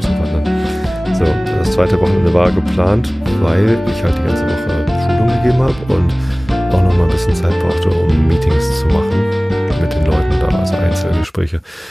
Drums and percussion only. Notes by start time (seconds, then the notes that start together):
0.04 kick, cross-stick, snare
0.24 snare
0.44 snare
0.64 kick, cross-stick, snare
0.84 kick, snare
1.04 snare
1.24 cross-stick, snare
1.45 kick, snare
1.64 kick, snare
1.85 snare
2.05 cross-stick, snare
2.25 kick, snare
2.45 kick, cross-stick, snare
2.65 snare
2.85 snare
3.06 kick, snare
3.26 kick, cross-stick, snare
3.46 snare
3.66 snare
3.87 kick, cross-stick, snare
4.07 kick, snare
4.27 snare
4.48 cross-stick, snare
4.67 kick, snare
4.87 kick, snare
5.08 snare
5.28 cross-stick, snare
5.48 kick, snare
5.68 kick, cross-stick, snare
5.89 snare
6.09 snare
6.29 kick, snare
6.49 kick, cross-stick, snare
6.69 snare
6.89 snare
7.09 kick, cross-stick, snare
7.29 kick, snare
7.49 snare
7.69 cross-stick, snare
7.89 kick, snare
8.09 kick, snare
8.30 snare
8.49 cross-stick, snare
8.70 kick, snare
8.90 kick, cross-stick, snare
9.10 snare
9.31 snare
9.50 kick, snare
9.70 kick, cross-stick, snare
9.90 snare
10.10 snare
10.30 kick, cross-stick, snare
10.50 kick, snare
10.71 snare
10.91 cross-stick, snare
11.11 kick, snare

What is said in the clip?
zu wandern. So, das zweite Wochenende war geplant, weil ich halt die ganze Woche Schulung gegeben habe und auch noch mal ein bisschen Zeit brauchte, um Meetings zu machen mit den Leuten da, also Einzelgespräche